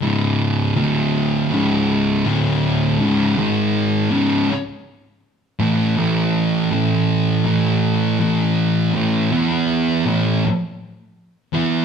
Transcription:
<<
  \new Staff \with { instrumentName = "Distorted electric guitar" } { \clef bass \time 4/4 \key cis \phrygian \tempo 4 = 81 <cis, gis, cis>4 <d, a, d>4 <cis, gis, cis>4 <d, a, d>4 | <cis, gis, cis>8 <gis, dis gis>4 <cis, gis, cis>8 r4. <a, e a>8 | <a, e a>4 <a, e a>4 <a, e a>4 <a, e a>4 | <a, e a>8 <e b e'>4 <a, e a>8 r4. <e b e'>8 | }
  \new Staff \with { instrumentName = "Distorted electric guitar" } { \clef bass \time 4/4 \key cis \phrygian <cis, gis, cis>4 <d, a, d>4 <cis, gis, cis>4 <d, a, d>4 | <cis, gis, cis>8 <gis, dis gis>4 <cis, gis, cis>8 r4. <a, e a>8 | <a, e a>4 <a, e a>4 <a, e a>4 <a, e a>4 | <a, e a>8 <e b e'>4 <a, e a>8 r4. <e b e'>8 | }
>>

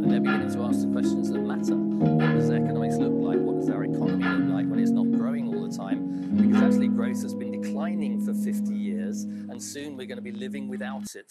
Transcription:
\new Staff \with { instrumentName = "Felt piano" } { \time 6/8 \key gis \minor \tempo 4. = 52 cis,8 gis,8 cis'8 e'8 gis'8 e'8 | dis,8 ais,8 ais8 cis'8 fis'8 cis'8 | fis,8 cis8 ais8 cis'8 gis'8 cis'8 | <gis, gis b gis' b'>2.~ |
<gis, gis b gis' b'>2. | }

